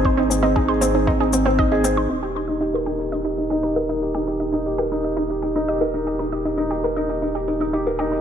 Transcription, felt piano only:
X:1
M:4/4
L:1/16
Q:1/4=117
K:Eb
V:1 name="Felt piano"
C E C C E A C E C E C C E A C E | E G E E G B E G E G E E G B E G | E G E E G B E G E G E E G B E G | E G E E G B E G E G E E G B E G |]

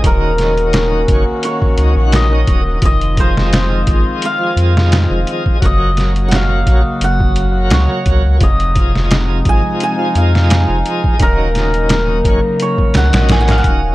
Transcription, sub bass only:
X:1
M:4/4
L:1/16
Q:"Swing 16ths" 1/4=86
K:Fphr
V:1 name="Sub bass" clef=bass
E,,,6 G,,, z3 D,, B,,,3 E,,,2 | F,,,6 A,,, z3 F,,3 F,,, z2 | G,,,6 B,,, z G,,,4 D,, z D,, D,, | F,,,6 A,,, z3 F,,3 F,,, z2 |
E,,,6 G,,, z3 D,, B,,,3 E,,,2 |]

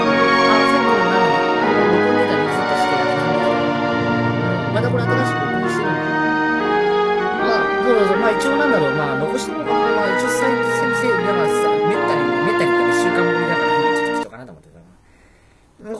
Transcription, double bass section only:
X:1
M:3/4
L:1/16
Q:1/4=78
K:Ebm
V:1 name="Double bass section" clef=bass
G,,,4 B,,,4 A,,,4 | B,,,8- B,,,3 z | E,,12 | D,,12 |
C,,12 | B,,,12 |]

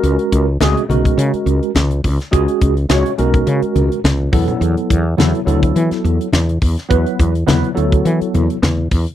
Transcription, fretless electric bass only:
X:1
M:4/4
L:1/16
Q:"Swing 16ths" 1/4=105
K:Elyd
V:1 name="Fretless electric bass" clef=bass
C,, z C,,2 C,, z B,,,2 C, z C,, z C,,2 C,, z | C,, z C,,2 C,, z B,,,2 C, z C,, z C,,2 E,, z | E,, z E,,2 E,, z =D,,2 E, z E,, z E,,2 E,, z | E,, z E,,2 E,, z =D,,2 E, z E,, z E,,2 E,, z |]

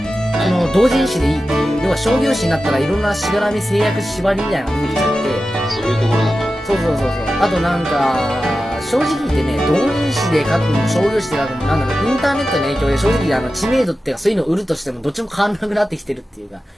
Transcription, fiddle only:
X:1
M:4/4
L:1/8
Q:"Swing" 1/4=208
K:Amix
V:1 name="Fiddle"
e3 c c2 A B | A G A B A2 c d | e2 z d d2 B2 | A6 z2 |
A2 d c B3 A | c B A4- A z | G2 d c B3 A | c B A4- A z |
A2 d c B3 A | c B A4- A z | G2 d c B d2 c- | c6 z2 |]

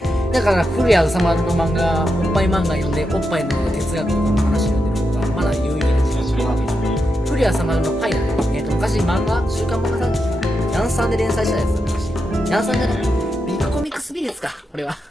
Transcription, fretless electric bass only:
X:1
M:4/4
L:1/16
Q:"Swing 16ths" 1/4=104
K:Am
V:1 name="Fretless electric bass" clef=bass
F,,,4 z F,,, z2 A,,, z F,,, F,,,2 z F,,, z | E,,,4 z E,,, z2 E,,, z E,,, z E,,,2 D,, z | A,,,4 z A,,, z2 C,, z A,,, A,,,2 z A,,, z | A,,,4 z A,,, z2 A,,, z A,,, z A,,,2 G,,, z |
F,,,4 z F,,, z2 A,,, z F,,, F,,,2 z F,,, z | E,,,4 z E,,, z2 G,,, z B,,, z3 F,,, z |]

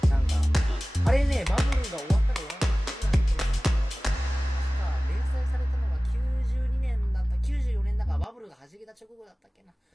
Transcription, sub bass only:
X:1
M:4/4
L:1/16
Q:"Swing 16ths" 1/4=116
K:Gm
V:1 name="Sub bass" clef=bass
D,,4 z3 F,, z D,, z A,,, z C,, z2 | z6 z G,,, z D,,, F,,, z4 G,,, | C,,12- C,,2 B,,,2- | B,,,12- B,,,2 D,,2 |]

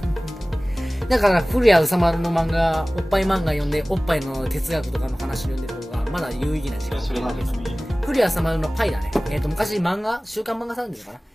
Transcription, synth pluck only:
X:1
M:4/4
L:1/16
Q:1/4=122
K:Ebmix
V:1 name="Synth pluck"
F z E z E z C z F z A z F A A z | F z E z E z C z F z A z F A A z | E z C z C z B, z E z F z E F F z | E z C z C z B, z E z E C C B, B E |
F z E z E z C z E z A z F A A z |]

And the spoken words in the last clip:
本当に。だから、古谷宇佐丸の漫画、おっぱい漫画読んで、おっぱいの哲学とかの話読んでる方が、まだ有意義な時間をくそれれるわけです。古谷さまるのパイだね。えっ、と、昔漫画、週刊漫画サンデーかな。